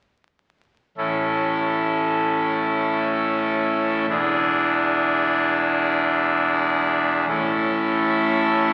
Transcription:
0.97 4.06 A1 medium
0.97 4.06 A2 medium
0.97 4.06 C#4 medium
0.97 4.06 E4 soft
0.97 4.06 A4 medium
4.09 7.26 E1 medium
4.09 7.25 E2 medium
4.09 7.25 D4 medium
4.09 7.25 E4 medium
4.09 7.26 G#4 medium
7.28 8.73 A1 medium
7.28 8.73 A2 medium
7.28 8.73 C#4 soft
7.28 8.73 E4 soft
7.28 8.73 A4 soft
8.08 8.73 E5 loud

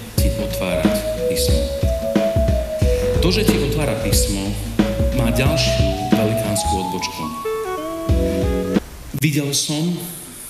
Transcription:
0.04 shaker soft
0.17 0.58 A1 loud
0.17 0.73 C#5 medium
0.17 kick loud
0.17 ride medium
0.17 shaker medium
0.37 snare soft
0.37 shaker soft
0.50 ride medium
0.50 low conga medium
0.50 shaker soft
0.70 1.21 A1 medium
0.70 1.18 D#5 medium
0.70 shaker soft
0.83 snare loud
0.83 hi-hat pedal medium
0.83 ride medium
0.83 shaker medium
1.03 shaker medium
1.17 1.51 B4 medium
1.17 ride soft
1.17 low conga medium
1.17 shaker soft
1.36 1.72 C#2 medium
1.36 ride soft
1.36 shaker soft
1.49 1.84 C#5 loud
1.49 kick loud
1.49 ride medium
1.49 high conga soft
1.49 shaker medium
1.70 shaker soft
1.81 2.08 D#2 medium
1.81 2.04 E5 medium
1.81 kick medium
1.81 ride medium
1.81 shaker soft
2.02 2.09 C#5 medium
2.02 ride soft
2.02 high conga medium
2.02 shaker soft
2.15 2.47 E5 medium
2.15 snare loud
2.15 hi-hat pedal medium
2.15 ride medium
2.15 shaker medium
2.36 kick medium
2.36 high conga medium
2.36 shaker soft
2.48 2.83 D#5 medium
2.48 kick loud
2.48 ride medium
2.48 low conga medium
2.48 shaker soft
2.69 shaker soft
2.82 3.35 F#1 loud
2.82 3.16 B4 medium
2.82 kick loud
2.82 ride medium
2.82 shaker medium
3.02 snare soft
3.02 shaker soft
3.14 3.83 A4 medium
3.14 kick medium
3.14 ride medium
3.14 low conga medium
3.14 shaker soft
3.35 3.85 A1 loud
3.35 shaker soft
3.47 snare loud
3.47 hi-hat pedal medium
3.47 ride medium
3.47 shaker medium
3.68 shaker soft
3.81 4.02 C#5 medium
3.81 ride soft
3.81 low conga medium
3.81 shaker soft
4.00 4.35 F#1 loud
4.00 4.17 B4 medium
4.00 ride soft
4.00 shaker soft
4.12 kick loud
4.12 ride medium
4.12 high conga soft
4.12 shaker medium
4.34 shaker soft
4.45 4.72 G#1 medium
4.45 ride medium
4.45 shaker soft
4.65 ride soft
4.65 high conga medium
4.65 shaker soft
4.79 5.05 A1 loud
4.79 5.25 C#5 medium
4.79 snare loud
4.79 hi-hat pedal medium
4.79 ride medium
4.79 shaker medium
4.99 kick medium
4.99 high conga medium
4.99 shaker soft
5.12 5.38 A1 medium
5.12 ride medium
5.12 low conga medium
5.12 shaker soft
5.25 5.34 D#5 medium
5.32 shaker soft
5.44 5.86 B1 loud
5.44 5.87 E5 medium
5.44 kick loud
5.44 ride medium
5.44 shaker medium
5.64 snare soft
5.64 shaker soft
5.78 kick medium
5.78 ride medium
5.78 high conga soft
5.78 shaker soft
5.91 6.13 F#5 medium
5.98 6.49 B1 medium
5.98 ride soft
5.98 shaker soft
6.11 6.57 E5 medium
6.11 snare loud
6.11 hi-hat pedal medium
6.11 ride medium
6.11 shaker medium
6.31 shaker soft
6.45 ride medium
6.45 low conga medium
6.45 shaker soft
6.57 6.79 G#5 loud
6.64 6.74 D#2 medium
6.64 ride soft
6.64 shaker medium
6.80 6.89 A5 medium
7.00 7.22 B5 medium
7.22 8.06 C#6 loud
7.45 7.66 A4 medium
7.65 7.77 F#4 medium
7.77 8.45 E4 medium
8.06 8.49 E2 loud
8.06 8.79 F#3 medium
8.06 8.79 C#4 medium
8.06 8.79 D#5 soft
8.06 kick loud
8.06 ride medium
8.06 shaker medium
8.10 8.79 F#4 medium
8.10 8.79 B4 medium
8.28 snare soft
8.28 shaker soft
8.41 8.63 G#4 medium
8.41 kick medium
8.41 ride soft
8.41 shaker soft
8.62 8.79 F#2 medium
8.62 8.79 A4 medium
8.62 shaker soft
8.74 hi-hat pedal medium
8.74 ride medium
8.74 shaker medium

